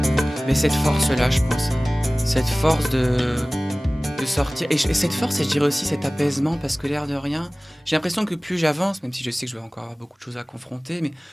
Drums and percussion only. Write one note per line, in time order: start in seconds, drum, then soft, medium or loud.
0.04 shaker medium
0.18 cross-stick medium
0.18 shaker medium
0.37 shaker soft
0.70 shaker medium
0.85 shaker medium
1.04 shaker soft
1.36 kick loud
1.36 shaker medium
1.51 cross-stick medium
1.51 shaker medium
1.70 shaker soft
2.04 shaker medium
2.19 shaker soft
2.38 shaker soft
2.71 shaker medium
2.85 cross-stick medium
2.85 shaker medium
3.04 shaker soft
3.38 shaker medium
3.52 shaker soft
3.71 shaker soft
3.84 kick medium
4.04 shaker medium
4.19 cross-stick medium
4.19 shaker soft
4.36 kick medium
4.36 shaker soft
4.72 shaker medium
4.84 kick loud
4.84 shaker soft
5.04 shaker soft
5.37 shaker medium
5.52 cross-stick medium
5.52 shaker soft
5.71 shaker soft
6.04 shaker medium
6.18 shaker soft
6.37 shaker soft
6.70 kick medium
6.70 shaker medium
6.84 cross-stick medium
6.84 shaker soft
7.04 shaker soft
7.37 shaker soft
7.45 shaker soft
7.52 shaker medium
7.61 shaker soft
8.04 shaker medium
8.19 cross-stick loud
8.19 shaker soft
8.38 shaker soft
8.51 kick medium
8.71 shaker medium
8.86 shaker soft
9.04 shaker soft
9.17 kick medium
9.37 shaker medium
9.52 cross-stick medium
9.52 shaker soft
9.69 kick loud
9.69 shaker soft
10.03 shaker medium